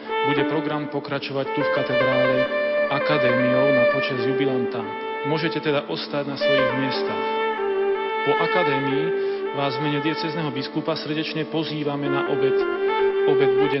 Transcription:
Already playing: D2
0.06 A4
0.39 D4
0.97 D2
1.45 A4
1.61 C5
1.76 D5
1.89 D5
2.00 C5
2.12 D5
2.25 C5
2.35 D5
2.48 D5
3.01 C5
3.13 D5
3.29 C5
3.40 D5
4.15 G4
4.82 A4
5.05 D2
6.41 D5
6.58 C5
6.71 A4
6.82 A4
6.94 G4
7.07 A4
7.57 G4
7.95 A4
8.90 G4
9.12 D2
9.46 A4
12.05 F4
12.26 G4
12.60 F4
12.75 G4
12.89 A4
12.99 G4
13.13 G4
13.23 D2
13.58 A4

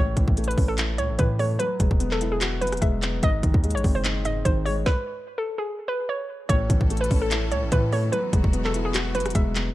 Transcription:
Already playing: A1 A2 C#5
0.17 A1 E3, kick, closed hi-hat
0.28 A1, kick
0.37 A3, closed hi-hat
0.44 B4, closed hi-hat
0.51 closed hi-hat
0.57 A1 C#4, kick, open hi-hat
0.68 A4
0.78 E4, clap, closed hi-hat
0.98 C#2 A2 C#5, closed hi-hat
1.09 A1
1.19 A2 E3 B4, kick, closed hi-hat
1.39 A3 C#5, open hi-hat
1.59 F#3 B4, closed hi-hat
1.80 E1 G#3, kick, closed hi-hat
1.91 E1, kick
2.00 B3, closed hi-hat
2.11 A4, clap
2.21 E4, closed hi-hat
2.32 G#4
2.41 F#4, clap, closed hi-hat
2.61 F#1 F#3 B4, closed hi-hat
2.67 closed hi-hat
2.72 E1, cross-stick, closed hi-hat
2.77 closed hi-hat
2.81 E1 G#3 E5, kick, closed hi-hat
3.02 B3, clap, closed hi-hat
3.23 G#1 G#2 D#5, kick, closed hi-hat
3.43 G#1 D#3, kick, closed hi-hat
3.54 D#2, kick
3.63 G#3, closed hi-hat
3.71 A1, closed hi-hat
3.75 C#5, closed hi-hat
3.84 F#1 C4, kick, open hi-hat
3.95 C5
4.04 D#4, clap, closed hi-hat
4.25 G#2 D#5, closed hi-hat
4.45 G#1 D#3 C5, kick, closed hi-hat
4.65 G#3 C#5, open hi-hat
4.86 B4, kick, snare
5.38 A4
5.58 G#4
5.88 B4
6.09 C#5
6.49 A1 A2 E3 A3 C#4 A4 C#5, kick, closed hi-hat
6.70 A1 E3, kick, closed hi-hat
6.81 A1, kick
6.90 A3, closed hi-hat
6.97 B4, closed hi-hat
7.04 closed hi-hat
7.10 A1 C#4, kick, open hi-hat
7.22 A4
7.31 E4, clap, closed hi-hat
7.51 C#2 A2 C#5, closed hi-hat
7.62 A1
7.72 A2 E3 B4, kick, closed hi-hat
7.92 A3 C#5, open hi-hat
8.12 F#3 G#3 B3 F#4 B4, closed hi-hat
8.33 E1 G#3, kick, closed hi-hat
8.44 E1, kick
8.53 B3, closed hi-hat
8.64 A4, clap
8.74 E4, closed hi-hat
8.85 G#4
8.94 F#4, clap, closed hi-hat
9.15 F#1 F#3 B4, closed hi-hat
9.20 closed hi-hat
9.26 E1, cross-stick, closed hi-hat
9.30 closed hi-hat
9.35 E1 G#3 E5, kick, closed hi-hat
9.55 B3, clap, closed hi-hat

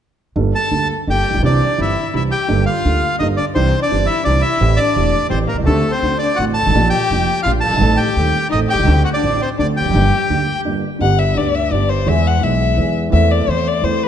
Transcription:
0.36 G1 G2 G3 A#3 D4 A4
0.54 A4 A5
0.71 D2 D3 G3 A#3 D4 A4
1.07 G1 G2 G3 A#3 D4 G4 A4 G5
1.30 A1
1.34 A#1
1.38 B1
1.42 C2 C3 E3 C4 D4 G4 D5
1.78 G1 G2 E3 C4 D4 E4 G4 E5
2.13 C2 C3 E3 C4 D4 E4 G4 E5
2.30 G4 G5
2.48 G1 G2 G3 A#3 D4 A4
2.66 F4 F5
2.85 D2 D3 G3 A#3 D4 A4
3.19 G1 G2 G3 A#3 D4 D#4 A4 D#5
3.37 D4 D5
3.55 C2 C3 E3 C4 D4 G4 C5
3.81 D4 D5
3.91 G1 G2 E3 C4 D4 G4
4.06 E4 E5
4.24 C2 C3 E3 C4 D4 G4 D5
4.42 E4 E5
4.61 A1 A2 E3 A3 C4 G4
4.77 D4 D5
4.96 E1 E2 E3 A3 C4 G4
5.29 A1 A2 E3 A3 C4 G4 C5
5.47 A#3 A#4
5.54 B1
5.58 C2 C#2
5.63 C#2 D2 A3 A4
5.67 D2 D3 C4 G4
5.91 C4 C5
6.02 D2 D3 A3 C4 F#4
6.18 D4 D5
6.35 A1 F#4 F#5
6.39 A1 A2 D3 A3 C4 F#4
6.54 A4 A5
6.61 G1
6.66 G#1
6.70 A1
6.75 A#1 A#2 F3 A#3 D4 G4
6.90 G4 G5
7.10 F1 F2 F3 A#3 D4 G4
7.43 A#1 A#2 F3 F4 F5
7.47 A#3 D4 G4
7.61 A4 A5
7.68 F#1
7.73 G1
7.77 G#1 D#3
7.81 A1 A2 A3 C4 A4
7.97 G4 G5
8.16 D#1 D#2 D#3 A3 C4 A4
8.49 A1 D#4 D#5
8.54 A1 A2 D#3 A3 C4 A4
8.68 G4 G5
8.74 B1
8.79 C2
8.83 C#2
8.87 D2 D3 A3 C4 F#4
9.04 F#4 F#5
9.14 D4 D5
9.23 A1 A2 D3 A3 C4 F#4
9.41 C4 C5
9.57 D2 D3 A3 C4 D4 F#4 D5
9.76 G4 G5
9.81 E1 E2
9.85 F1 F2
9.89 F#1 F#2
9.94 G1 G2 D3 G3 A#3 G4
10.30 D2 D3 G3 A#3 G4
10.65 G1 G2 D3 G3 A#3 G4
10.99 G1 G2 D3 G3 B3 G4 F#5
11.19 E5
11.35 D2 D3 G3 B3 D5
11.39 G4
11.55 E5
11.71 G1 G2 D3 G3 B3 G4 D5
11.89 C5
12.06 E2 E3 G#3 B3 G#4 E5
12.27 F#5
12.40 B1 B2 E3 G#3 B3 G#4 E5
12.76 E2 E3 G#3 B3 G#4
13.10 E2 E3 A3 C4 E5
13.15 A4
13.31 D5
13.47 E2 E3 A3 C4 C5
13.51 A4
13.68 D5
13.82 E2 E3 A3 C4 C5
13.86 A4
14.03 B4

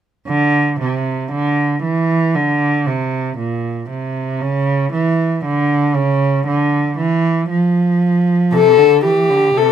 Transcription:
0.28 D3
0.80 C3
1.32 D3
1.83 E3
2.35 D3
2.87 C3
3.38 A#2
3.90 C3
4.41 C#3
4.93 E3
5.45 D3
5.96 C#3
6.47 D3
6.99 E3
7.50 F3
8.52 C3 A4
8.78 D3
9.04 E3 G4
9.30 D3
9.55 C3 A4

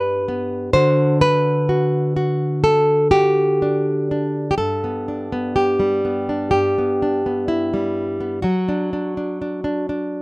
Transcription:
Already playing: G2 G3 B3 D4 B4
0.28 B3
0.73 D3 D4 F#4 C5
1.21 B4
1.69 F#4
2.16 F#4
2.64 A4
3.11 F#4 G4
3.62 D4
4.11 D4
4.51 G4
4.58 G2 A4
4.84 B3
5.08 D4
5.32 B3
5.56 G4
5.79 G3
6.05 B3
6.29 D4
6.51 G2 G4
6.78 B3
7.02 D4
7.26 B3
7.48 E4
7.74 G3
8.21 B3
8.42 F#3 F#4
8.69 D4
8.93 D4
9.17 D4
9.42 D4
9.64 D4
9.89 D4

